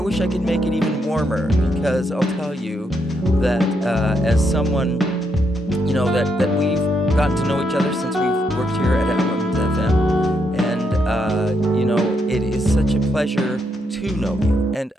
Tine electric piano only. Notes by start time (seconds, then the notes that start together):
Already playing: F#3 A3 E4 G#4
0.08 A3 C4 D#4
0.13 B4
0.44 A3 C4 D#4
0.49 A#4
0.55 B4
1.48 F#3 C#4 E4
1.52 F#4
1.59 G#4
3.22 F#3 C#4 E4
3.27 G4
3.33 G#4
3.57 B4 G#5
3.81 G#4 E5
4.13 E4 C#5
4.29 F3 C4 D4
4.33 A4
5.67 G3 B3 F4
5.72 A4
6.02 G3 B3 F4
6.06 A4
7.06 F#3 B3 C#4
7.11 A4
8.79 F#3 B3 C#4
8.83 G#4
8.90 A4
9.85 F#3 C#4 D#4
9.90 A4
11.26 G#3 C4 F#4
11.31 A4
11.60 G#3 C4 F#4
11.65 A4
12.65 G#3 C#4 E4
12.69 B4
14.39 G#3 C#4 E4
14.44 A#4
14.50 B4